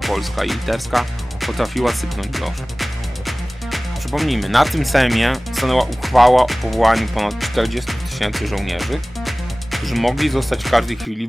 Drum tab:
CC |x---------------|----------------|----------------|----------------|
HH |xxoxxxoxxxoxxxox|xxoxxxoxxxoxxxox|xxoxxxoxxxoxxxox|xxoxxxoxxxoxxxox|
CP |x---x---x---x---|x---x---x---x---|x---x---x---x---|x---x---x---x---|
BD |o---o---o---o---|o---o---o---o---|o---o---o---o---|o---o---o---o---|

CC |----------------|----------------|
HH |xxoxxxoxxxoxxxox|xxoxxxoxxxoxxxox|
CP |x---x---x---x---|x---x---x---x---|
BD |o---o---o---o---|o---o---o---o---|